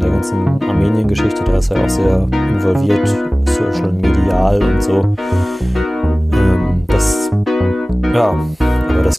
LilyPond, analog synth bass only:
\new Staff \with { instrumentName = "Analog synth bass" } { \clef bass \time 4/4 \key gis \dorian \tempo 4 = 105 cis,8 r16 cis16 r16 dis,16 r16 cis,8 r16 eis,,8 b,,8 b,,8 | cis,8 r16 cis16 r16 gis,16 r16 cis,8 r16 eis,8 cis,8 fis,,8 | gis,,8 r16 gis,16 r16 fis,16 r16 b,,8 r16 dis,8 b,,8 fis,,8 | gis,,8 r16 gis,16 r16 fis,16 r16 b,,8 r16 dis,8 b,,8 cis,8 | }